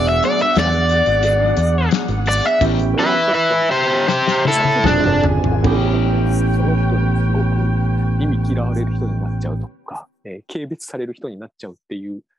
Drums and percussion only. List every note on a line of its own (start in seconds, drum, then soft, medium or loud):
0.06 closed hi-hat soft
0.23 closed hi-hat medium
0.39 closed hi-hat soft
0.56 snare loud
0.56 closed hi-hat medium
0.72 closed hi-hat soft
0.89 closed hi-hat medium
1.06 closed hi-hat soft
1.23 closed hi-hat medium
1.57 closed hi-hat medium
1.91 snare loud
1.91 closed hi-hat medium
2.08 closed hi-hat soft
2.26 open hi-hat medium
2.44 closed hi-hat soft
2.61 kick loud
2.61 closed hi-hat medium
2.61 crash medium
2.79 closed hi-hat soft
4.08 snare medium
4.28 snare medium
4.45 high tom medium
4.65 high tom medium
4.84 kick medium
4.84 snare medium
4.84 mid tom medium
5.04 mid tom medium
5.24 floor tom medium
5.44 floor tom medium
5.64 kick loud
5.64 crash medium